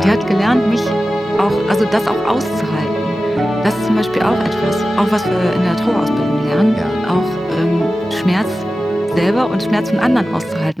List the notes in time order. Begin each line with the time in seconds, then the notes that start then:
Already playing: C#2 E3 E4 G#4 C#5 F#5
0.02 G#3
0.22 E4 F#4
0.44 G#2
0.55 G#4 E5
0.65 G#3
0.85 G#2 C#5
1.07 C#5
1.27 G#3
1.34 A4
1.49 C#2 A4 B4
1.70 C#5
1.80 G#4
1.91 G#3
2.11 E4 F#4 A4
2.32 G#2
2.44 E4
2.53 A3
2.75 G#2
2.96 C#5
3.16 G#3
3.36 B1 A3 D4 F#4 A4 D5 F#5
3.57 D5
3.68 E4
3.78 A3
3.99 F#4
4.21 F#2
4.31 G#4 E5
4.42 A3
4.63 F#2 D5
4.83 D5
5.03 A3
5.25 B1 E4 F#4 F#5
5.45 D5
5.56 E4
5.67 A3
5.87 D4 E4
6.09 B2
6.20 E5
6.31 A3
6.50 B2 A4 D5
6.73 D5
6.83 G#4
6.94 A3
7.14 C#2 E3 F#4 G#4 C#5 F#5
7.37 C#5
7.48 E4
7.58 G#3
7.79 E4 G#4 A4 E5
8.02 G#2
8.13 G#4
8.24 G#3
8.44 G#2 F#4 G#4 C#5
8.68 C#5
8.78 G#4
8.90 G#3
9.11 C#2 E4 G#4 A4
9.35 C#5
9.57 A3
9.79 E4 C#5
10.02 G#2
10.15 B4
10.25 A3
10.48 G#2 C#5